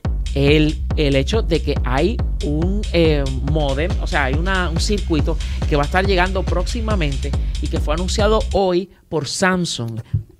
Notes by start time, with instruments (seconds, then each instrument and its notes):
0.05 kick
0.16 sub bass B1
0.26 sub bass B1, open hi-hat
0.37 sub bass B1
0.48 kick
0.58 sub bass B1
0.69 sub bass B1, open hi-hat
0.80 sub bass B1
0.91 kick
1.01 sub bass B1
1.12 sub bass B1, open hi-hat
1.23 sub bass B1
1.33 kick
1.44 sub bass B1
1.55 sub bass B1, open hi-hat
1.66 sub bass B1
1.76 kick
1.87 sub bass B1
1.98 sub bass B1, open hi-hat
2.08 sub bass B1
2.19 kick
2.30 sub bass B1
2.40 sub bass B1, open hi-hat
2.51 sub bass B1
2.62 kick
2.73 sub bass B1
2.83 sub bass B1, open hi-hat
2.94 sub bass B1
3.05 kick
3.16 sub bass B1
3.26 sub bass B1, open hi-hat
3.37 sub bass B1
3.48 kick, ride
3.58 sub bass B1, snare
3.68 sub bass B1, snare, open hi-hat, ride
3.80 sub bass B1
3.90 kick, snare, ride
4.01 sub bass B1
4.12 sub bass B1, open hi-hat, ride
4.22 sub bass B1, ride
4.33 kick, ride
4.44 sub bass B1, snare
4.54 sub bass B1, open hi-hat, ride
4.66 sub bass B1
4.76 kick, snare, ride
4.87 sub bass B1, snare
4.98 sub bass B1, open hi-hat, ride
5.08 sub bass B1
5.19 kick, open hi-hat
5.30 sub bass B1
5.40 sub bass B1, snare, open hi-hat, ride
5.51 sub bass B1
5.62 kick, snare, ride
5.72 sub bass B1, snare
5.83 sub bass B1, open hi-hat, ride
5.94 sub bass B1, snare
6.04 kick, ride
6.16 sub bass B1, snare
6.26 sub bass B1, open hi-hat, ride
6.37 sub bass B1
6.47 kick, snare, ride
6.58 sub bass B1, snare
6.69 sub bass B1, snare, open hi-hat, ride
6.80 sub bass B1
6.91 kick, closed hi-hat, crash
7.01 sub bass B1
7.12 sub bass B1, open hi-hat
7.23 sub bass B1, closed hi-hat
7.33 kick, closed hi-hat
7.44 sub bass B1
7.55 sub bass B1, open hi-hat
7.66 sub bass B1, closed hi-hat
7.76 kick, closed hi-hat
7.87 sub bass B1
7.98 sub bass B1, open hi-hat
8.08 sub bass B1, closed hi-hat
8.19 kick, closed hi-hat
8.30 sub bass B1
8.41 sub bass B1, open hi-hat
8.51 sub bass B1, closed hi-hat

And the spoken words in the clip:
el, el hecho de que hay un eh, modem, o sea, hay una- un circuito que va a estar llegando próximamente y que fue anunciado hoy por Samsung.